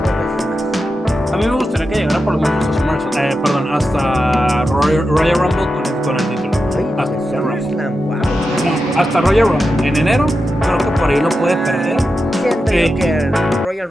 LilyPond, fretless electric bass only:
\new Staff \with { instrumentName = "Fretless electric bass" } { \clef bass \time 4/4 \key e \mixolydian \tempo 4 = 88 g,,16 r4 r16 d,8 r8. d,4~ d,16 | e,,16 r4 r16 b,,8 d,2 | e,,16 r4 r16 b,,8 r2 | b,,16 r4 r16 fis,,8 a,,2 |
a,,16 r4 r16 e,,8 r8. e,,16 e,,8 a,,16 r16 | }